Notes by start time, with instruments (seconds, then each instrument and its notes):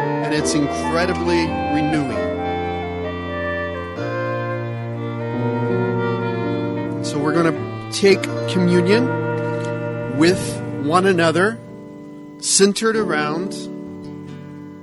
Already playing: cello D3, harpsichord D#4 G4, violin A#4
0.00 harpsichord D3
0.21 flute F5
0.37 cello E2, harpsichord A#3 C4 G4, violin G4
0.41 harpsichord E2, flute E5
0.64 flute F5
0.83 flute A5
1.07 flute G5
1.26 violin C5, flute A5
1.49 flute G5
1.93 flute F5
2.09 cello F2, harpsichord A3 C4 F4
2.14 harpsichord F2, violin A4, flute D#5
2.37 flute G5
2.83 flute F5
3.03 violin G4, flute D#5
3.26 flute D5
3.75 flute C5
3.96 cello A#2, harpsichord A#3 D4 F4, violin F4, flute C5
4.01 harpsichord A#2
4.95 violin D4, flute A#4
5.21 violin D#4
5.71 violin F4
5.97 violin G4
6.22 violin F4
6.76 violin D#4
7.01 violin D4
7.56 violin G4
8.08 harpsichord A#2, cello A#2, violin D4, flute A#4
8.15 harpsichord A#3
8.23 harpsichord D4
8.29 harpsichord F4
8.37 harpsichord D5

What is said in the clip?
and it's incredibly renewing. And so we're going to take communion with one another, centered around